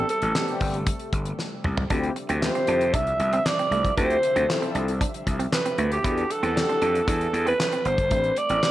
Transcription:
Already playing: C3 G3 A3
0.09 A4, closed hi-hat
0.22 A1, closed hi-hat
0.35 B3 C4 D4 G4, snare, clap
0.48 closed hi-hat
0.60 G1, kick, open hi-hat
0.74 closed hi-hat
0.87 kick, closed hi-hat
0.99 closed hi-hat
1.13 G1, kick, closed hi-hat
1.25 closed hi-hat
1.39 snare
1.64 C2, mid tom
1.77 floor tom
1.90 D2 D3 F3 C4 D4 E4 F4 G4 E5, kick, closed hi-hat
2.03 closed hi-hat
2.16 muted clean electric guitar stroke, closed hi-hat
2.29 D2 C4, closed hi-hat
2.42 C4 E4 F4 G4 C5, muted clean electric guitar stroke, snare, clap
2.55 C4, closed hi-hat
2.67 F2 D4, closed hi-hat
2.81 closed hi-hat
2.94 C2 D4 E5, kick, closed hi-hat
3.07 closed hi-hat
3.19 C2, muted clean electric guitar stroke, closed hi-hat
3.33 C4, closed hi-hat
3.46 D5, muted clean electric guitar stroke, snare, clap
3.59 C4, closed hi-hat
3.71 C2 A3, closed hi-hat
3.85 kick, closed hi-hat
3.97 D2 C4 D4 E4 F4 G4 C5, kick, closed hi-hat
4.10 closed hi-hat
4.23 muted clean electric guitar stroke, closed hi-hat
4.36 D2 C4, closed hi-hat
4.49 C4 E4 F4 A4, muted clean electric guitar stroke, snare, clap
4.62 C4, closed hi-hat
4.75 C2 D4, closed hi-hat
4.88 closed hi-hat
5.01 D4, kick, closed hi-hat
5.14 closed hi-hat
5.27 C2, muted clean electric guitar stroke, kick, closed hi-hat
5.39 C4, closed hi-hat
5.52 B4, muted clean electric guitar stroke, snare, clap
5.66 C4, closed hi-hat
5.78 D2 A3, closed hi-hat
5.92 G4, closed hi-hat
6.04 E2 E3 D4 E4 F#4 G4 A4 F#5, kick, closed hi-hat
6.18 closed hi-hat
6.30 A4, muted clean electric guitar stroke, closed hi-hat
6.43 E2 C4, closed hi-hat
6.55 D4 F#4 G4 A4, muted clean electric guitar stroke, snare, clap
6.69 C4, closed hi-hat
6.82 F2 D4, closed hi-hat
6.95 closed hi-hat
7.08 E2 D4 A4, kick, closed hi-hat
7.21 closed hi-hat
7.33 E2, muted clean electric guitar stroke, closed hi-hat
7.46 C4 B4, closed hi-hat
7.60 muted clean electric guitar stroke, snare, clap
7.72 C4, closed hi-hat
7.85 G1 B3 C5, closed hi-hat
7.98 kick, closed hi-hat
8.11 A1 A3 C4 D4 G4 B4, kick, closed hi-hat
8.24 closed hi-hat
8.36 D5, muted clean electric guitar stroke, closed hi-hat
8.49 A1 C4, closed hi-hat
8.63 C4 D4 G4 B4, muted clean electric guitar stroke, snare, clap

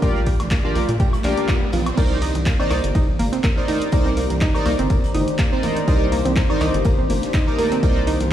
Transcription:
Already playing: F4 A#4 D5 G5, riser
0.02 A#1 A#3 F4 G4 A#4 D5, kick, closed hi-hat, tambourine, high conga
0.16 snare
0.26 G4, kick, open hi-hat, tambourine
0.40 snare, closed hi-hat, high conga, low conga, high woodblock
0.51 A#3, kick, snare, clap, closed hi-hat, tambourine
0.64 D4 F4 G4 A#4 D5, low conga
0.75 A#1 A#3, open hi-hat, high conga
0.89 A#2, closed hi-hat
1.00 G4, kick, closed hi-hat, tambourine
1.13 closed hi-hat, high woodblock
1.23 A#1 D4 F4 G4 A#4 D5, clap, open hi-hat, tambourine, high conga
1.37 D4, closed hi-hat
1.48 F4, kick, snare, clap, closed hi-hat, tambourine
1.62 high conga
1.73 A#1 F4, open hi-hat, tambourine, low conga
1.86 closed hi-hat, high woodblock
1.97 C2 D#3 A#3 D4 D#4 G4 A#4 C5 D5, kick, closed hi-hat, ride, tambourine, crash
2.05 C5
2.22 D#4, open hi-hat, tambourine
2.35 closed hi-hat, high bongo, low conga
2.46 A#3, kick, snare, clap, closed hi-hat, ride, tambourine
2.53 A#5
2.59 C4 D#4 A#4 C5 D5, low conga, high woodblock
2.70 C2 A#3, clap, open hi-hat, tambourine, high woodblock
2.84 G1, closed hi-hat
2.95 G1 D#4, kick, closed hi-hat, ride, tambourine
3.08 low conga
3.19 G1 A#3, open hi-hat, tambourine, high conga
3.33 C4, snare, closed hi-hat
3.43 A#3, kick, snare, clap, closed hi-hat, ride, tambourine
3.57 D#4 A#4 C5 D5, snare
3.68 D#4, open hi-hat, tambourine, high bongo, high conga
3.82 closed hi-hat
3.92 C2 A#3 D#4 A#4 C5 D5, kick, closed hi-hat, ride, tambourine
4.05 C4, snare
4.17 A#3, open hi-hat, tambourine
4.30 snare, closed hi-hat, high bongo, low conga
4.41 D#4, kick, snare, clap, closed hi-hat, ride, tambourine
4.54 D#4 A#4 C5 D5, low conga, high woodblock
4.66 C2 A#3, open hi-hat, tambourine, high woodblock
4.79 G1 C4, closed hi-hat
4.90 G1 A#3, kick, closed hi-hat, ride, tambourine
5.04 closed hi-hat
5.14 G1 D#4, open hi-hat, tambourine, high bongo, high conga
5.28 closed hi-hat
5.39 A#3, kick, snare, clap, closed hi-hat, ride, tambourine
5.52 C4 D#4 A#4 C5 D5
5.63 A#3, open hi-hat, tambourine, high bongo, high conga, low conga
5.77 closed hi-hat
5.87 C2 D#4 A#4 C5 D5, kick, closed hi-hat, ride, tambourine
6.12 A#3, open hi-hat, tambourine
6.25 C4, closed hi-hat, high bongo, low conga
6.36 A#3, kick, snare, clap, closed hi-hat, ride, tambourine
6.49 D#4 A#4 C5 D5, low conga, high woodblock
6.61 C2 D#4, clap, open hi-hat, tambourine, high woodblock
6.74 G1 C6, closed hi-hat
6.85 G1 A#3, kick, closed hi-hat, ride, tambourine
6.99 C4, low conga
7.10 G1 A#3, open hi-hat, tambourine, high conga
7.23 snare, closed hi-hat
7.33 D#4, kick, snare, clap, closed hi-hat, ride, tambourine
7.47 D#4 A#4 C5 D5, snare
7.58 A#3, open hi-hat, tambourine, high bongo, high conga
7.72 C4, closed hi-hat
7.83 C2 A#3 D#4 A#4 C5 D5, kick, closed hi-hat, ride, tambourine
7.96 snare
8.07 D#4, open hi-hat, tambourine
8.20 snare, closed hi-hat, high bongo, low conga

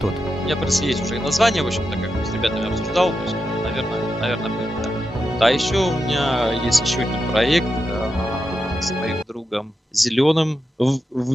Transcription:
Already playing: F#1 F#2 C#3 F#3 A3 G#4 C#5
0.08 F#2, taiko mid
0.26 F#2
0.45 F#3
0.64 F#2, taiko
0.83 F#3
1.02 F#3
1.20 F#2
1.39 F#3
1.58 F#3, taiko mid
1.77 F#2, taiko
1.97 F#2
2.14 A1 A2 E3 C#4 A4, taiko
2.33 A2
2.52 A3
2.71 A2, taiko
2.90 A3
3.08 A2, taiko mid
3.27 A2
3.46 A3
3.65 A2, taiko
3.84 A3
4.02 A3
4.21 A2
4.40 A3
4.59 A3, taiko mid
4.77 A2, taiko
4.96 A2
5.14 B1 B2 D#3 F#3 B3 D#4 F#4 D#5 F#5, taiko
5.33 B2
5.52 B3
5.71 B2, taiko
5.89 B3
6.08 B2
6.27 B2
6.45 B3
6.64 B2, taiko
6.84 B3
7.02 B3
7.21 B2
7.40 A3 B3 A4
7.59 B3
7.77 B2, taiko
7.95 B2
8.14 F#1 F#2 C#3 F#3 A3 C#4 A4 C#5 G#5, taiko
8.34 F#2
8.52 F#3
8.71 F#2, taiko
8.90 F#3
9.08 F#2

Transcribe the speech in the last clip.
тот. У меня, в принципе, есть уже и название, в общем-то, как бы с ребятами обсуждал, то есть, как бы, наверное, наверное, будет так. Вот. А еще у меня есть еще один проект а, с моим другом Зеленым в, в